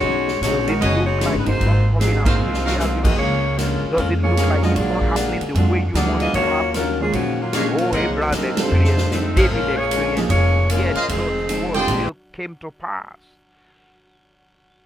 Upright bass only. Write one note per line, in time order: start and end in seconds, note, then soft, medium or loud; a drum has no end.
0.03 0.39 B1 medium
0.41 0.78 A#1 medium
0.81 1.30 F#1 medium
1.34 1.46 G#1 medium
1.46 1.59 G1 medium
1.61 2.36 G#1 medium
2.39 3.14 C2 medium
3.18 3.79 C#2 medium
3.83 muted upright bass stroke soft
3.97 4.72 F2 medium
4.76 5.37 A#1 medium
5.41 muted upright bass stroke soft
5.55 5.92 F2 loud
5.94 6.31 D2 medium
6.34 7.09 D#2 medium
7.12 7.88 A#2 medium
7.92 8.30 C2 medium
8.30 8.68 C3 medium
8.71 9.33 F2 medium
9.37 9.50 A1 medium
9.50 10.26 A#1 medium
10.29 10.91 F1 medium
10.94 muted upright bass stroke soft
11.09 11.84 F1 medium
11.87 12.09 A#1 medium